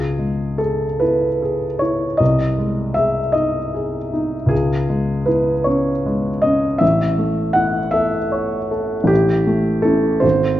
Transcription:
Already playing: C#2 G#4
0.18 G#3
0.58 G#4 A4
1.00 E4 B4
1.42 G#4
1.79 E4 C#5
2.17 C2 D#5
2.58 G#3
2.94 G#4 E5
3.32 D#4 D#5
3.74 G#4
4.13 D#4
4.46 C#2 G#4
4.89 G#3
5.26 E4 B4
5.64 C#4 C#5
6.06 G#3
6.42 C#4 D#5
6.78 A1 E5
7.18 A3
7.53 E4 F#5
7.91 A4 E5
8.32 C#5
8.71 A4
9.04 A1 G4
9.47 A3
9.82 C#4 E4 A4
10.20 G#1 C5

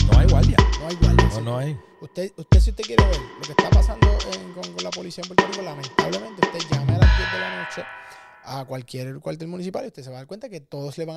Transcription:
0.12 F#1, kick, shaker
0.28 shaker
0.43 shaker
0.58 kick, cross-stick, shaker
0.73 shaker
0.90 shaker
1.02 A#1, shaker
1.19 cross-stick, shaker
2.52 kick, shaker
2.83 shaker
2.98 kick, cross-stick, shaker
3.13 shaker
3.43 shaker
3.59 cross-stick, shaker
3.72 kick, shaker
4.02 kick, cross-stick, shaker
4.20 shaker
4.32 shaker
4.63 shaker
4.78 shaker
4.92 shaker
5.23 shaker
5.38 cross-stick, shaker
5.53 shaker
5.83 shaker
5.99 cross-stick, shaker
6.12 shaker
6.42 cross-stick, shaker
6.59 shaker
6.72 high tom, shaker
6.89 mid tom
7.02 kick, crash

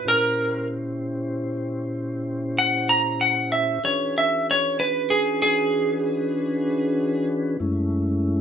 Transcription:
0.04 A#2 C#4 E4 G4 C5
0.08 A#4
2.58 F#5
2.89 A#5
3.21 F#5
3.52 E5
3.83 E3 C#4 D4 F#4 G#4 B4 C#5
4.18 E5
4.51 C#5
4.80 B4
5.10 G#4
5.42 G#4
7.60 F#2 G#3 A3 C#4 E4

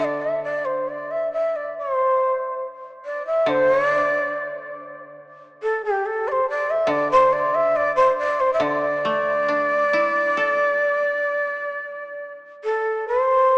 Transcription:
Already playing: D3
0.04 D5
0.21 E5
0.44 D5
0.65 C5
0.89 D5
1.11 E5
1.33 E5
1.56 D5
1.78 C5
3.05 D5
3.27 E5
3.46 D3 C5
3.72 C#5
3.87 D5
5.62 A4
5.85 G4
6.06 A4
6.28 C5 D5
6.49 D5
6.70 E5
6.87 D3 D5
7.12 C5
7.33 D5
7.55 E5
7.76 D5
7.96 C5
8.18 D5
8.40 C5
8.53 E5
8.60 D3 D5
9.05 A3
9.48 D4
9.93 E4
10.37 A4
12.64 A4
13.08 C5

